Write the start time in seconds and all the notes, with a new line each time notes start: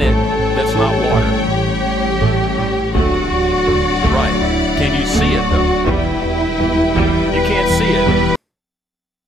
Already playing: A1 A3
0.01 A1 A2 E3 G3 A3 C#4 G4 A4 C#5 G5, taiko
0.39 A2
0.75 A1 A2 E3 G4
1.11 A1 A2 A3, taiko
1.48 A2 G4
1.85 A3
2.21 A1 A2 A3
2.58 A1 A2 G3 G4
2.94 D1 D2 D3 F#3 A3 D4 F#4 D5 F#5, taiko
3.32 D2
3.68 D2 D3 D4, taiko low
4.04 D2 D3 A3, taiko
4.41 D2 E4
4.78 D3, taiko low
5.13 D2 D3 A3 F#4
5.50 D2 F#3 D4, taiko low
5.87 E1 E2 E3 G3 B3 E4 B4 E5 G5, taiko
6.24 E2
6.60 E2 E3 E4, taiko low
6.97 E2 E3 G3, taiko
7.33 E2 B4
7.70 E3, taiko low
8.06 E2 E3 G3